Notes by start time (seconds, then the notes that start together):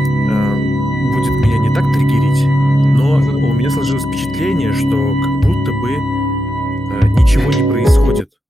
Already playing: C#3 G#3 C#4 F#4 B4 D#5 B5
1.43 low conga
5.42 low conga
7.02 low conga
7.17 G#3, kick
7.52 closed hi-hat
7.85 G#4, kick